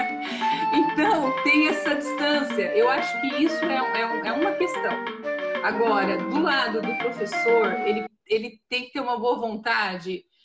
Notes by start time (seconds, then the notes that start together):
Already playing: D2 F#5
0.09 D3 D4, high conga
0.25 F#3 F#4, high timbale
0.30 high conga
0.41 A5, high conga, high timbale
0.52 low conga
0.57 A1 A3 A4 A5
0.73 D4 D5, low conga, high timbale
0.84 low conga
0.89 A3 A4, high timbale
0.95 low conga
1.05 G1, low conga, high timbale
1.16 low conga
1.22 G3 G4 C5
1.27 low conga
1.37 high conga, high timbale
1.53 D3 D4, high conga
1.69 G3 G4 D5, high conga, high timbale
1.86 D2 D3 D4, high timbale
2.02 C5, high conga
2.18 G3 G4 D5, high conga, high timbale
2.33 A#1, high conga, high timbale
2.50 A#3 A#4 D5, high conga, high timbale
2.65 D3 D4, high conga
2.82 F3 F4, high conga, high timbale
2.98 F5, high conga, high timbale
3.13 F2 A#3 A#4, high conga
3.29 D4 D5, high conga, high timbale
3.45 A#3 A#4 D#5, high conga, high timbale
3.62 D#2, high conga, high timbale, low timbale
3.77 G3 G4 A#4, high conga
3.94 high conga, high timbale
4.10 D#3 D#4, high conga
4.26 G3 G4 D5, high conga, high timbale
4.42 A#1 D#3 D#4, high timbale
4.58 C5, high conga
4.74 G3 G4 A#4, high conga, high timbale
4.90 D2, high conga, high timbale
5.06 A3 A4, high conga, high timbale
5.22 D3 D4 D5, high conga
5.38 F#3 F#4 D5, high conga, high timbale
5.55 C5, high conga, high timbale
5.71 C2 G3 G4 A#4, high conga, high timbale
5.87 C4 C5, high conga, high timbale
6.03 G3 G4, low timbale
6.19 F2, high conga, low timbale
6.35 D#3 D#4, low timbale
6.51 D#5, high conga, high timbale
6.67 D#3 D#4 F4, high conga
6.83 G5, high conga, high timbale
6.99 F2 A#2 A#3 A#4 F5, low conga, high timbale
7.16 D#5, high conga, low conga
7.32 D#3 D#4 F4 F5, high conga, high timbale
7.48 D2, high conga, high timbale, low timbale
7.64 A2 A3 A4 F#5, high conga, high timbale
7.80 A2 A3 A4, high conga
7.96 high conga